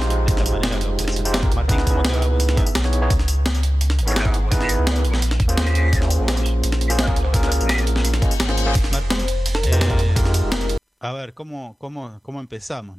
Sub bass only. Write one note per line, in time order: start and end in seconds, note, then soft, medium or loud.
0.00 0.53 A#1 loud
0.55 0.97 F1 loud
0.99 1.50 F1 medium
1.52 1.94 C#2 medium
1.96 2.56 C#2 loud
2.75 3.09 B1 loud
3.10 4.00 C#2 loud
3.99 4.77 G#1 loud
4.78 5.06 C#2 loud
5.05 5.38 A#1 loud
5.40 6.18 D#2 loud
6.19 6.62 A#1 loud
6.63 7.15 A#1 medium
7.16 7.59 C#2 medium
7.61 8.21 A#1 loud
8.40 8.74 G#1 loud
8.75 9.65 F1 loud
9.63 10.41 F2 loud
10.43 10.78 F1 loud